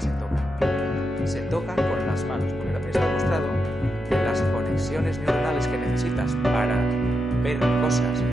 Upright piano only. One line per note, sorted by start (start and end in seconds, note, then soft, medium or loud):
0.00 0.63 C#3 medium
0.00 0.63 F3 medium
0.00 0.63 G#3 medium
0.00 0.63 F4 medium
0.00 0.61 F#4 medium
0.61 1.55 A3 medium
0.61 1.55 C#4 medium
0.61 1.54 F#4 medium
0.61 1.55 C#5 medium
1.78 2.71 A3 medium
1.78 2.71 C#4 medium
1.78 2.71 F#4 medium
1.78 2.71 C#5 medium
2.95 3.88 A3 medium
2.95 3.88 C#4 medium
2.95 3.88 F#4 medium
2.95 3.01 B4 medium
3.02 3.91 C#5 medium
4.11 5.04 A3 medium
4.11 5.04 C#4 medium
4.11 5.04 F#4 medium
4.11 5.04 C#5 medium
5.28 6.11 B2 medium
5.28 6.21 B3 medium
5.28 6.21 D4 medium
5.28 6.21 F#4 medium
5.28 6.21 D5 loud
6.45 7.37 B3 medium
6.45 7.38 D4 medium
6.45 7.38 F#4 medium
6.45 7.37 D5 medium
7.61 8.32 B2 medium
7.61 8.32 B3 medium
7.61 8.32 D4 medium
7.61 8.32 F#4 medium
7.61 8.32 D5 medium